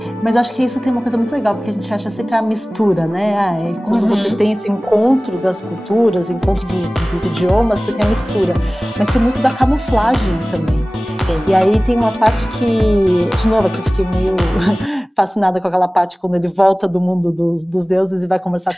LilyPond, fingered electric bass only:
\new Staff \with { instrumentName = "Fingered electric bass" } { \clef bass \time 4/4 \key a \dorian \tempo 4 = 113 r1 | r1 | r1 | a,,16 r16 a,16 a,16 a,,16 r16 a,16 r16 a,,16 r16 a,16 r16 a,,16 r16 a,16 a,16 |
a,,16 r16 a,16 a,16 a,,16 r16 a,16 r16 a,,16 r16 a,16 r16 a,,16 r16 a,16 a,16 | a,,16 r16 a,16 a,16 a,,16 r16 a,16 r16 a,,16 r16 a,16 r16 a,,16 r16 a,16 a,16 | a,,16 r16 a,16 a,16 a,,16 r16 a,16 r16 a,,16 r16 a,16 r16 a,,16 r16 a,16 a,16 | }